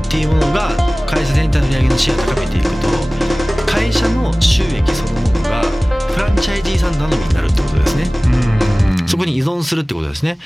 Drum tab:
HH |x---x---x---x---x---x---x---x---|x---x---x---x-x-x-x-x---x---xxx-|x---x-x-x-x-x-x-x---x-x-----x-x-|x---x---x---x---x---x---x---x---|
SD |--o-----o-----o---o-----o-o-----|--o-----o-o-o-o-o-o-----o-o-ooo-|--o-o-o-o-o-o-o-o---o-o---------|--o-----o-o---o---o-----o-o-----|
BD |------o---------o-----------o---|o-----o---------------o---------|------------------------------o-|o-----o---------o-----------o---|

HH |x---x---x---x---x---x---x---x---|x---x---x---x---x---x---x---x---|
SD |--o-----o-----o---o-----o-o-----|--o-----o-o---o---o-----o-o-----|
BD |------o---------o-----------o---|o-----o---------o-----------o---|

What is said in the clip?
っていうものが会社全体の売り上げのシェアを高めていくと会社の収益そのものがフランチャイジーさん頼みになるってことですね。うんそこに依存するってことですね。